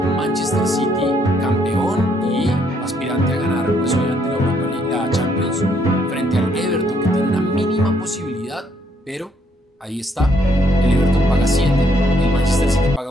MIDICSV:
0, 0, Header, 1, 11, 480
1, 0, Start_track
1, 0, Key_signature, 3, "minor"
1, 0, Tempo, 483871
1, 521, Time_signature, 4, 2, 24, 8
1, 12857, End_track
2, 0, Start_track
2, 0, Title_t, "Violin section"
2, 0, Program_c, 0, 48
2, 10118, Note_on_c, 0, 76, 45
2, 12857, Note_off_c, 0, 76, 0
2, 12857, End_track
3, 0, Start_track
3, 0, Title_t, "Violin section"
3, 0, Program_c, 1, 48
3, 10118, Note_on_c, 1, 71, 41
3, 12857, Note_off_c, 1, 71, 0
3, 12857, End_track
4, 0, Start_track
4, 0, Title_t, "Felt piano"
4, 0, Program_c, 2, 0
4, 0, Control_c, 2, 64, 127
4, 0, Note_on_c, 2, 68, 37
4, 518, Note_on_c, 2, 69, 38
4, 963, Note_off_c, 2, 68, 0
4, 1005, Note_on_c, 2, 61, 29
4, 1009, Note_on_c, 2, 73, 44
4, 1920, Note_off_c, 2, 69, 0
4, 2201, Note_on_c, 2, 59, 31
4, 2207, Note_on_c, 2, 71, 31
4, 2403, Note_off_c, 2, 61, 0
4, 2405, Note_off_c, 2, 73, 0
4, 2462, Control_c, 2, 64, 0
4, 2637, Control_c, 2, 64, 127
4, 3601, Note_off_c, 2, 59, 0
4, 3604, Note_off_c, 2, 71, 0
4, 3644, Note_on_c, 2, 68, 47
4, 5042, Note_off_c, 2, 68, 0
4, 5084, Note_on_c, 2, 71, 41
4, 5085, Note_on_c, 2, 59, 34
4, 6300, Control_c, 2, 64, 0
4, 6453, Control_c, 2, 64, 127
4, 6482, Note_off_c, 2, 71, 0
4, 6483, Note_off_c, 2, 59, 0
4, 6773, Note_on_c, 2, 68, 35
4, 8167, Note_off_c, 2, 68, 0
4, 10139, Control_c, 2, 64, 0
4, 10306, Control_c, 2, 64, 127
4, 10359, Note_on_c, 2, 73, 31
4, 11760, Note_off_c, 2, 73, 0
4, 12857, End_track
5, 0, Start_track
5, 0, Title_t, "Analog synth pad"
5, 0, Program_c, 3, 89
5, 0, Note_on_c, 3, 57, 54
5, 0, Note_on_c, 3, 61, 54
5, 0, Note_on_c, 3, 66, 54
5, 0, Note_on_c, 3, 80, 49
5, 2396, Note_off_c, 3, 61, 0
5, 2435, Note_off_c, 3, 80, 0
5, 2436, Note_off_c, 3, 66, 0
5, 2437, Note_off_c, 3, 57, 0
5, 2450, Note_on_c, 3, 59, 53
5, 2452, Note_on_c, 3, 64, 52
5, 2453, Note_on_c, 3, 61, 51
5, 2454, Note_on_c, 3, 68, 55
5, 6247, Note_off_c, 3, 61, 0
5, 6248, Note_off_c, 3, 68, 0
5, 6281, Note_on_c, 3, 66, 54
5, 6282, Note_on_c, 3, 57, 55
5, 6284, Note_on_c, 3, 61, 60
5, 6285, Note_off_c, 3, 59, 0
5, 6286, Note_off_c, 3, 64, 0
5, 6287, Note_on_c, 3, 68, 55
5, 8162, Note_off_c, 3, 61, 0
5, 8164, Note_off_c, 3, 68, 0
5, 8201, Note_off_c, 3, 57, 0
5, 8201, Note_off_c, 3, 66, 0
5, 10111, Note_on_c, 3, 61, 57
5, 10115, Note_on_c, 3, 64, 51
5, 10119, Note_on_c, 3, 59, 53
5, 10120, Note_on_c, 3, 68, 52
5, 12857, Note_off_c, 3, 59, 0
5, 12857, Note_off_c, 3, 61, 0
5, 12857, Note_off_c, 3, 64, 0
5, 12857, Note_off_c, 3, 68, 0
5, 12857, End_track
6, 0, Start_track
6, 0, Title_t, "Viola section"
6, 0, Program_c, 4, 48
6, 0, Note_on_c, 4, 68, 37
6, 33, Note_on_c, 4, 57, 47
6, 260, Note_off_c, 4, 57, 0
6, 521, Note_on_c, 4, 57, 46
6, 744, Note_off_c, 4, 57, 0
6, 1237, Note_on_c, 4, 57, 45
6, 1462, Note_off_c, 4, 57, 0
6, 1478, Note_on_c, 4, 57, 39
6, 1558, Note_off_c, 4, 57, 0
6, 1724, Note_on_c, 4, 56, 38
6, 1803, Note_off_c, 4, 56, 0
6, 1961, Note_on_c, 4, 57, 48
6, 2184, Note_off_c, 4, 57, 0
6, 2439, Note_off_c, 4, 68, 0
6, 2446, Note_on_c, 4, 64, 48
6, 2449, Note_on_c, 4, 59, 48
6, 2668, Note_off_c, 4, 59, 0
6, 3167, Note_on_c, 4, 59, 49
6, 3387, Note_off_c, 4, 59, 0
6, 3409, Note_on_c, 4, 59, 45
6, 3488, Note_off_c, 4, 59, 0
6, 3645, Note_on_c, 4, 56, 40
6, 3724, Note_off_c, 4, 56, 0
6, 3886, Note_on_c, 4, 59, 60
6, 4107, Note_off_c, 4, 59, 0
6, 4363, Note_on_c, 4, 59, 50
6, 4585, Note_off_c, 4, 59, 0
6, 5079, Note_on_c, 4, 59, 54
6, 5303, Note_off_c, 4, 59, 0
6, 5319, Note_on_c, 4, 59, 39
6, 5398, Note_off_c, 4, 59, 0
6, 5562, Note_on_c, 4, 56, 37
6, 5642, Note_off_c, 4, 56, 0
6, 5803, Note_on_c, 4, 59, 49
6, 6025, Note_off_c, 4, 59, 0
6, 6244, Note_off_c, 4, 64, 0
6, 6276, Note_on_c, 4, 68, 44
6, 6278, Note_on_c, 4, 57, 60
6, 6503, Note_off_c, 4, 57, 0
6, 7000, Note_on_c, 4, 57, 43
6, 7224, Note_off_c, 4, 57, 0
6, 7243, Note_on_c, 4, 57, 39
6, 7323, Note_off_c, 4, 57, 0
6, 7479, Note_on_c, 4, 56, 40
6, 7558, Note_off_c, 4, 56, 0
6, 7719, Note_on_c, 4, 57, 42
6, 7943, Note_off_c, 4, 57, 0
6, 8198, Note_off_c, 4, 68, 0
6, 10114, Note_on_c, 4, 61, 41
6, 12857, Note_off_c, 4, 61, 0
6, 12857, End_track
7, 0, Start_track
7, 0, Title_t, "Synth arpeggio sound"
7, 0, Program_c, 5, 84
7, 34, Note_on_c, 5, 54, 69
7, 180, Note_off_c, 5, 54, 0
7, 520, Note_on_c, 5, 54, 68
7, 664, Note_off_c, 5, 54, 0
7, 1239, Note_on_c, 5, 54, 72
7, 1384, Note_off_c, 5, 54, 0
7, 1479, Note_on_c, 5, 57, 49
7, 1623, Note_off_c, 5, 57, 0
7, 1719, Note_on_c, 5, 61, 47
7, 1863, Note_off_c, 5, 61, 0
7, 1962, Note_on_c, 5, 54, 72
7, 2106, Note_off_c, 5, 54, 0
7, 2443, Note_on_c, 5, 49, 73
7, 2586, Note_off_c, 5, 49, 0
7, 3155, Note_on_c, 5, 49, 69
7, 3301, Note_off_c, 5, 49, 0
7, 3405, Note_on_c, 5, 52, 48
7, 3547, Note_off_c, 5, 52, 0
7, 3646, Note_on_c, 5, 56, 47
7, 3789, Note_off_c, 5, 56, 0
7, 3885, Note_on_c, 5, 49, 76
7, 4028, Note_off_c, 5, 49, 0
7, 4361, Note_on_c, 5, 49, 72
7, 4505, Note_off_c, 5, 49, 0
7, 5078, Note_on_c, 5, 49, 65
7, 5223, Note_off_c, 5, 49, 0
7, 5321, Note_on_c, 5, 52, 49
7, 5465, Note_off_c, 5, 52, 0
7, 5563, Note_on_c, 5, 56, 51
7, 5706, Note_off_c, 5, 56, 0
7, 5802, Note_on_c, 5, 49, 69
7, 5946, Note_off_c, 5, 49, 0
7, 6277, Note_on_c, 5, 54, 68
7, 6422, Note_off_c, 5, 54, 0
7, 6995, Note_on_c, 5, 54, 70
7, 7141, Note_off_c, 5, 54, 0
7, 7235, Note_on_c, 5, 57, 47
7, 7381, Note_off_c, 5, 57, 0
7, 7474, Note_on_c, 5, 61, 46
7, 7620, Note_off_c, 5, 61, 0
7, 7719, Note_on_c, 5, 54, 68
7, 7863, Note_off_c, 5, 54, 0
7, 10118, Note_on_c, 5, 49, 65
7, 10263, Note_off_c, 5, 49, 0
7, 10838, Note_on_c, 5, 49, 66
7, 10983, Note_off_c, 5, 49, 0
7, 11079, Note_on_c, 5, 52, 45
7, 11223, Note_off_c, 5, 52, 0
7, 11319, Note_on_c, 5, 56, 46
7, 11463, Note_off_c, 5, 56, 0
7, 11561, Note_on_c, 5, 49, 71
7, 11705, Note_off_c, 5, 49, 0
7, 12033, Note_on_c, 5, 49, 66
7, 12179, Note_off_c, 5, 49, 0
7, 12762, Note_on_c, 5, 49, 65
7, 12857, Note_off_c, 5, 49, 0
7, 12857, End_track
8, 0, Start_track
8, 0, Title_t, "Cello section"
8, 0, Program_c, 6, 48
8, 37, Note_on_c, 6, 42, 48
8, 117, Note_off_c, 6, 42, 0
8, 517, Note_on_c, 6, 42, 45
8, 597, Note_off_c, 6, 42, 0
8, 1245, Note_on_c, 6, 42, 48
8, 1324, Note_off_c, 6, 42, 0
8, 1482, Note_on_c, 6, 42, 34
8, 1562, Note_off_c, 6, 42, 0
8, 1717, Note_on_c, 6, 42, 39
8, 1797, Note_off_c, 6, 42, 0
8, 1958, Note_on_c, 6, 42, 53
8, 2037, Note_off_c, 6, 42, 0
8, 2446, Note_on_c, 6, 42, 54
8, 2526, Note_off_c, 6, 42, 0
8, 3163, Note_on_c, 6, 42, 54
8, 3242, Note_off_c, 6, 42, 0
8, 3410, Note_on_c, 6, 42, 34
8, 3489, Note_off_c, 6, 42, 0
8, 3645, Note_on_c, 6, 42, 41
8, 3724, Note_off_c, 6, 42, 0
8, 3891, Note_on_c, 6, 42, 55
8, 3970, Note_off_c, 6, 42, 0
8, 4367, Note_on_c, 6, 42, 51
8, 4447, Note_off_c, 6, 42, 0
8, 5084, Note_on_c, 6, 42, 55
8, 5163, Note_off_c, 6, 42, 0
8, 5326, Note_on_c, 6, 42, 37
8, 5406, Note_off_c, 6, 42, 0
8, 5565, Note_on_c, 6, 42, 38
8, 5645, Note_off_c, 6, 42, 0
8, 5804, Note_on_c, 6, 42, 58
8, 5884, Note_off_c, 6, 42, 0
8, 6286, Note_on_c, 6, 42, 55
8, 6365, Note_off_c, 6, 42, 0
8, 7001, Note_on_c, 6, 42, 50
8, 7080, Note_off_c, 6, 42, 0
8, 7241, Note_on_c, 6, 42, 36
8, 7321, Note_off_c, 6, 42, 0
8, 7476, Note_on_c, 6, 42, 35
8, 7556, Note_off_c, 6, 42, 0
8, 7726, Note_on_c, 6, 42, 46
8, 7806, Note_off_c, 6, 42, 0
8, 10122, Note_on_c, 6, 42, 45
8, 12857, Note_off_c, 6, 42, 0
8, 12857, End_track
9, 0, Start_track
9, 0, Title_t, "Double bass section"
9, 0, Program_c, 7, 48
9, 10121, Note_on_c, 7, 30, 44
9, 12857, Note_off_c, 7, 30, 0
9, 12857, End_track
10, 0, Start_track
10, 0, Title_t, "Sub bass"
10, 0, Program_c, 8, 38
10, 10117, Note_on_c, 8, 30, 54
10, 12857, Note_off_c, 8, 30, 0
10, 12857, End_track
11, 0, Start_track
11, 0, Title_t, "Taiko and cinematic ensemble drums"
11, 10116, Note_on_c, 9, 41, 52
11, 10216, Note_off_c, 9, 41, 0
11, 12857, End_track
0, 0, End_of_file